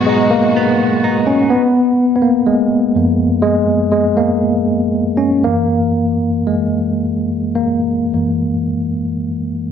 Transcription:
Already playing: G#2 B2 F#3 G#3 B3 F#4 G#4
0.06 G#3 D#4
0.30 A#3
0.57 B3
1.04 D#4
1.27 C#4
1.50 B3
2.15 B3
2.22 A#3
2.46 G#3
2.95 F#2 F3 A#3
3.42 G#3
3.92 G#3
4.17 A#3
5.17 C#4
5.44 F#2 E3 A#3
6.47 G#3
7.55 A#3
8.13 F#2 E3 A#3

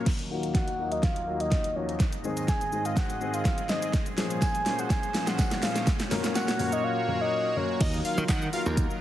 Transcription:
0.06 D#2 D#3 F#3 A#3 D#5, kick, snare, closed hi-hat, crash
0.19 closed hi-hat
0.30 A#3 D#4 F4 F#4
0.43 closed hi-hat
0.55 F#5, kick, snare, closed hi-hat
0.68 closed hi-hat
0.79 A#3 D#4 F4 F#4
0.92 D#5, closed hi-hat
1.03 F5, kick, snare, closed hi-hat
1.16 closed hi-hat
1.27 A#3 D#4 F4 F#4
1.40 D#5, closed hi-hat
1.52 kick, snare, closed hi-hat
1.64 closed hi-hat
1.76 F3 A#3 D#4 F#4 C#5
1.89 closed hi-hat
2.00 G#2 C4 G#4 D#5, kick, snare, closed hi-hat, shaker
2.13 closed hi-hat, shaker
2.24 D#3 G#3 C4 G#4, shaker
2.37 closed hi-hat, shaker
2.48 G#5, kick, snare, closed hi-hat, shaker
2.61 closed hi-hat, shaker
2.72 D#3 G#3 C4 G#4, shaker
2.85 F5, closed hi-hat, shaker
2.97 F#5, kick, snare, closed hi-hat, shaker
3.10 closed hi-hat, shaker
3.21 D#3 G#3 C4 G#4, shaker
3.34 F5, closed hi-hat, shaker
3.45 kick, snare, closed hi-hat, shaker
3.58 closed hi-hat, shaker
3.69 D#3 G#3 C4 G#4 D#5, snare, shaker
3.82 closed hi-hat, shaker
3.93 A#2 F3 C#4 C5, kick, snare, closed hi-hat, shaker
4.06 closed hi-hat, shaker
4.17 F3 A#3 C#4 G#4, snare, open hi-hat, tambourine, shaker
4.30 closed hi-hat, shaker
4.42 G#5, kick, snare, closed hi-hat, tambourine, shaker
4.55 closed hi-hat, shaker
4.66 F3 A#3 C#4 G#4, snare, open hi-hat, shaker
4.79 F#5, closed hi-hat, shaker
4.90 G#5, kick, snare, closed hi-hat, tambourine, shaker
5.03 closed hi-hat, shaker
5.14 F3 A#3 C#4 G#4, snare, open hi-hat, tambourine, shaker
5.27 F#5, snare, closed hi-hat, shaker
5.39 kick, snare, closed hi-hat, tambourine, shaker
5.51 snare, closed hi-hat, shaker
5.62 F3 A#3 C#4 G#4 F5, snare, open hi-hat, tambourine, shaker
5.76 snare, closed hi-hat, shaker
5.87 A#3 F#4 C#5, kick, snare, closed hi-hat, shaker
6.00 snare, closed hi-hat, shaker
6.11 A#2 F#3 A#3 C#4 A#4, snare, open hi-hat, tambourine, shaker
6.24 snare, closed hi-hat, shaker
6.35 F#5, snare, closed hi-hat, tambourine, shaker
6.48 snare, closed hi-hat, shaker
6.59 A#2 F#3 A#3 C#4 A#4, open hi-hat, tambourine, shaker
6.72 D#5, closed hi-hat, shaker
6.84 F5
7.08 A#2 F#3 A#3 C#4 A#4
7.21 D#5
7.56 A#2 F#3 A#3 C#4 A#4 C#5
7.80 D#2 D#3 F#3 A#3 D#4 F4 A#4 D#5, kick, closed hi-hat, crash, shaker
7.93 shaker
8.05 F5, open hi-hat, tambourine, shaker
8.18 D#3, shaker
8.29 D#3 F#5, kick, snare, clap, closed hi-hat, tambourine, shaker
8.42 shaker
8.53 F#3 A#3 D#4 F4 A#4 F5, open hi-hat, tambourine, shaker
8.66 D#2 F#3 A#3 D#4 F4 A#4, shaker
8.77 kick, closed hi-hat, tambourine, shaker
8.90 shaker

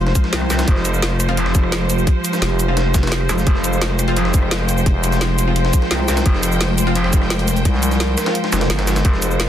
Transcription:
Already playing: F1 F3 G#3 F4 C5
0.07 snare
0.15 kick, closed hi-hat, cabasa
0.24 snare
0.33 C2, snare, closed hi-hat
0.41 cross-stick
0.50 snare, closed hi-hat, cabasa
0.59 snare, closed hi-hat, cabasa
0.68 F1 G4, kick, closed hi-hat
0.76 snare
0.85 closed hi-hat, cabasa
0.94 cabasa
1.02 snare, closed hi-hat
1.20 cross-stick, closed hi-hat, cabasa
1.29 F3 C4 F4, closed hi-hat
1.37 closed hi-hat
1.46 cross-stick, snare
1.55 kick, closed hi-hat, cabasa
1.64 cross-stick
1.72 snare, closed hi-hat
1.90 closed hi-hat, cabasa
1.98 cabasa
2.07 kick, closed hi-hat
2.25 closed hi-hat, cabasa
2.33 snare, cabasa
2.42 F1, snare, closed hi-hat
2.59 closed hi-hat, cabasa
2.68 F3 C4 F4
2.77 snare, closed hi-hat
2.94 kick, snare, closed hi-hat, cabasa
3.03 snare, closed hi-hat
3.07 snare, closed hi-hat
3.12 snare, closed hi-hat
3.21 cross-stick
3.29 F1, snare, closed hi-hat, cabasa
3.38 snare, cabasa
3.47 F1 C5, kick, closed hi-hat
3.55 snare
3.64 closed hi-hat, cabasa
3.73 cabasa
3.81 snare, closed hi-hat
3.99 G5, cross-stick, closed hi-hat, cabasa
4.08 F3 C4 F4, closed hi-hat
4.16 closed hi-hat
4.25 cross-stick, snare
4.34 kick, closed hi-hat, cabasa
4.43 cross-stick
4.51 snare, closed hi-hat
4.69 closed hi-hat, cabasa
4.78 cabasa
4.86 F1, kick, closed hi-hat
5.04 closed hi-hat, cabasa
5.12 snare, cabasa
5.21 snare, closed hi-hat
5.39 closed hi-hat, cabasa
5.47 F3 C4 F4
5.56 closed hi-hat
5.65 snare
5.73 kick, closed hi-hat, cabasa
5.82 snare
5.91 C2, snare, closed hi-hat
6.00 cross-stick
6.08 snare, closed hi-hat, cabasa
6.17 snare, closed hi-hat, cabasa
6.26 F1 A#4, kick, closed hi-hat
6.35 snare
6.43 closed hi-hat, cabasa
6.52 cabasa
6.61 snare, closed hi-hat
6.78 closed hi-hat, cabasa
6.87 F3 C4 F4, closed hi-hat
6.96 closed hi-hat
7.04 cross-stick, snare
7.13 kick, closed hi-hat, cabasa
7.22 cross-stick, snare
7.30 snare, closed hi-hat
7.39 closed hi-hat
7.48 snare, closed hi-hat, cabasa
7.57 closed hi-hat, cabasa
7.65 C2, kick, closed hi-hat
7.74 snare
7.83 closed hi-hat, cabasa
7.91 snare, cabasa
8.00 snare, closed hi-hat
8.18 cross-stick, snare, closed hi-hat, cabasa
8.26 F3 C4 F4, snare, closed hi-hat
8.35 closed hi-hat, swell
8.44 snare
8.52 F1, snare, closed hi-hat, cabasa
8.61 snare, closed hi-hat
8.70 G1, snare, closed hi-hat
8.79 cross-stick, snare, closed hi-hat
8.87 snare, closed hi-hat, cabasa
8.96 snare, closed hi-hat, cabasa
9.05 F1 E4 C5, kick, closed hi-hat
9.14 snare
9.22 closed hi-hat, cabasa
9.31 cabasa
9.40 snare, closed hi-hat

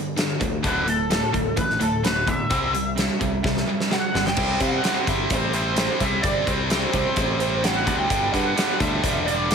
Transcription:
Already playing: G2 D3
0.16 G2 D3, snare, closed hi-hat
0.40 D2 G2 D3, kick, closed hi-hat
0.63 D1 D2 A2 D3, kick, closed hi-hat
0.68 B4
0.87 D2 A2 A4, closed hi-hat
1.10 D2 A2, snare, closed hi-hat
1.33 D1 D2 A2, kick, closed hi-hat
1.57 A1 D2 A2 B4, kick, closed hi-hat
1.70 snare
1.80 D1 D2 A2 A4, closed hi-hat
2.04 D2 A2 B4, snare, closed hi-hat
2.27 D2 A2 E5, kick, closed hi-hat
2.50 C2 C3 G3 C4, kick, closed hi-hat
2.74 C3 G3, closed hi-hat
2.98 C3 G3, snare, closed hi-hat
3.21 C2 C3 G3, kick, closed hi-hat
3.44 C2 C3 G3, kick, snare
3.57 snare
3.69 C3 G3
3.80 snare
3.91 C3 G3 F#5, snare
4.15 G1 C3 G3, snare
4.27 G5, snare
4.37 C2 C3 G3 C4, kick, crash
4.60 C3 G3 C4 F#5, kick, closed hi-hat
4.84 C3 G3 C4, snare, closed hi-hat
5.07 G1 C3 G3 C4 E5, kick, snare, closed hi-hat
5.30 A1 C3 G3 C4 C5, kick, closed hi-hat
5.53 C3 G3 C4 C5, closed hi-hat
5.77 C3 G3 C4, snare, closed hi-hat
6.00 C2 C3 G3 C4 E5, kick, closed hi-hat
6.23 G1 C3 G3 C4 D5, kick, closed hi-hat
6.47 C2 C3 G3 C4 C5, kick, closed hi-hat
6.70 C3 G3 C4 C5, snare, closed hi-hat
6.93 C2 C3 G3 C4 C5, kick, closed hi-hat
7.16 A1 C3 G3 C4, kick, closed hi-hat
7.40 C3 G3 C4, closed hi-hat
7.63 C3 G3 C4 F#5, snare, closed hi-hat
7.85 D2 C3 G3 C4, kick, closed hi-hat
7.98 G5
8.10 G1 G2 D3 G3, kick, closed hi-hat
8.32 G2 D3 G3 F#5, kick, closed hi-hat
8.56 G2 D3 G3, snare, closed hi-hat
8.79 D2 G2 D3 G3 E5, kick, closed hi-hat
9.02 E1 G2 D3 G3, kick, closed hi-hat
9.26 G2 D3 G3 D5, closed hi-hat
9.48 G2 D3 G3 D5, closed hi-hat

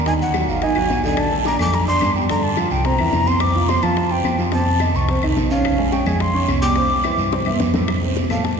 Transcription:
Already playing: D#2
0.06 D#3 D#4 D#5 G#5, high bongo, high conga, long guiro
0.20 F#5, high bongo, high conga
0.34 F#3 F#4 F#5, high bongo, high conga, short guiro, claves
0.48 G#1 F5, high conga, short guiro
0.62 D#3 D#4 D#5 G#5, high bongo, high conga, long guiro
0.76 G#1 F#3 F#4 F#5, high bongo, high conga, claves
0.90 A#1, high bongo, low bongo, high conga, short guiro
1.04 D3 D4 D5 G#5, high bongo, high conga, short guiro
1.17 A5, high bongo, high conga, long guiro, claves
1.31 A3 A4 A5, high bongo, high conga
1.45 D4 D5 A#5 D6, high bongo, high conga, short guiro
1.59 F2 A3 A4 A5 D6, high conga, low conga, short guiro, claves
1.74 A#5, high bongo, high conga, long guiro
1.87 D4 D5 C6 D6, high bongo, high conga
2.01 G2, high bongo, low bongo, high conga, short guiro, claves
2.15 G3 G4 G5, high bongo, high conga, short guiro
2.29 D3 D4 D5 A#5, high bongo, high conga, long guiro
2.43 A5, high bongo, high conga
2.57 F3 F4 F5, high bongo, high conga, short guiro, claves
2.71 C2 G5, high conga, short guiro
2.85 C3 C4 C5 A#5, high bongo, high conga, long guiro
2.99 E2 E3 E4 E5, high bongo, high conga, claves
3.12 F2, high bongo, low bongo, high conga, short guiro
3.26 C3 C4 C5 C6, high bongo, high conga, short guiro
3.40 D6, high bongo, high conga, long guiro, claves
3.55 F3 F4 F5, high bongo, high conga
3.68 C4 C5 C6, high bongo, high conga, short guiro
3.82 F2 F3 F4 F5 A5, high conga, low conga, short guiro, claves
3.96 high bongo, high conga, long guiro
4.10 C4 C5 G5 C6, high bongo, high conga
4.24 F2, high bongo, low bongo, high conga, short guiro, claves
4.38 F3 F4 F5, high bongo, high conga, short guiro
4.52 C3 C4 C5 A5, high bongo, high conga, long guiro
4.66 high bongo, high conga
4.80 D#3 D#4 D#5, high bongo, high conga, short guiro, claves
4.94 C2 C#6, high conga, short guiro
5.09 C3 C4 C5, high bongo, high conga, long guiro
5.22 C2 D#3 D#4 D#5, high bongo, high conga, claves
5.36 A#1, high bongo, low bongo, high conga, short guiro
5.50 C#3 C#4 C#5 F5, high bongo, short guiro
5.65 high bongo, high conga, long guiro, claves
5.78 G#3 G#4 G#5, high bongo, high conga
5.92 C#4 C#5 G5 C#6, high bongo, high conga, short guiro
6.06 F2 G#3 G#4 G#5, high conga, low conga, short guiro, claves
6.20 C6, high bongo, high conga, long guiro
6.34 C#4 C#5 C#6, high bongo
6.48 C2, high bongo, low bongo, high conga, short guiro, claves
6.61 G3 G4 G5 D6, high bongo, high conga, short guiro
6.76 C3 C4 C5, high bongo, high conga, long guiro
6.90 high bongo
7.04 E3 E4 E5, high bongo, high conga, short guiro, claves
7.18 G2, high conga, short guiro
7.32 C3 C4 C5, high bongo, high conga, long guiro
7.46 G2 E3 E4 E5, low bongo, high conga, claves
7.56 F2, low bongo, high conga
7.60 short guiro
7.65 low conga
7.74 A2 A3 A4, low bongo, low conga, short guiro
7.88 high bongo, high conga, long guiro, claves
8.02 C3 C4 C5, high bongo, high conga
8.16 high bongo, high conga, short guiro
8.30 A2 A3 A4 F5 A5, high conga, low conga, short guiro, claves
8.44 A5, high bongo, high conga, low conga, long guiro

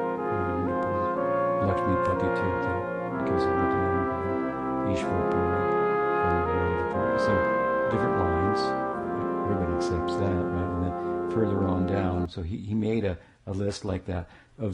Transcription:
Already playing: F3 C4 F4 A#4
0.17 G#1 F3 C4 F4 G#4
0.66 F3 C4 F4 C5
1.16 A#1 F3 C#4 F4 C#5
1.64 F3 C#4 F4 C5
2.13 A#1 F3 C#4 F4 A#4
2.61 F3 C#4 F4
3.10 C2 C3 C4 E4 G4
3.57 C3 C4 E4
4.04 C2 C3 C4 E4
4.52 C3 C4 E4
5.01 C#2 F3 G#3 F4 G#4
5.48 F3 G#3 F4
5.96 C#2 F3 G#3 F4
6.45 F3 G#3 F4 A#4
6.93 C2 G3 A#3 E4 C5
7.43 G3 A#3 E4
7.92 C2 G3 A#3 E4 G4
8.43 G3 A#3 E4
8.94 F2 F3 G#3 C4 F4
9.45 F3 G#3 C4
9.98 F2 F3 G#3 C4
10.49 F3 G#3 C4
11.00 F2 F3 G#3 C4
11.52 F3 G#3 C4
12.02 F2 F3 G#3 C4

